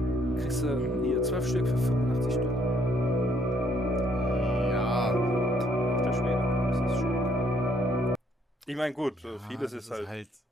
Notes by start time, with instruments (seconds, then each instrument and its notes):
Already playing: synth drone B1 B2, grand piano F2, synth texture D4 D5, ambient pad B4 D5 E5
5.14 grand piano F4
7.01 grand piano E4